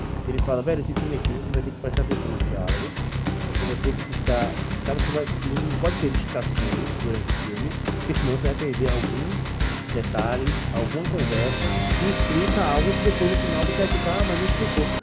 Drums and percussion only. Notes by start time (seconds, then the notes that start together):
0.38 kick, open hi-hat
0.96 snare, open hi-hat
1.25 kick
1.54 kick, open hi-hat
1.97 kick
2.11 snare, open hi-hat
2.40 kick
2.69 kick, open hi-hat
3.26 snare, open hi-hat
3.55 kick
3.84 kick, open hi-hat
4.27 kick
4.41 snare, open hi-hat
4.99 kick, open hi-hat
5.56 snare, open hi-hat
5.86 kick
6.15 kick, open hi-hat
6.58 kick
6.72 snare, open hi-hat
7.30 kick, open hi-hat
7.87 snare, open hi-hat
8.16 kick
8.45 kick, open hi-hat
8.89 kick
9.03 snare, open hi-hat
9.61 kick, open hi-hat
10.18 snare, open hi-hat
10.47 kick
10.77 snare
11.05 high tom
11.19 high tom
11.34 mid tom
11.62 floor tom
11.77 floor tom
11.91 kick, crash
12.20 kick
12.47 kick, snare, crash
12.77 kick
13.05 kick, crash
13.34 kick
13.62 kick, snare, crash
13.91 kick
14.20 kick, crash
14.49 kick
14.77 kick, snare, crash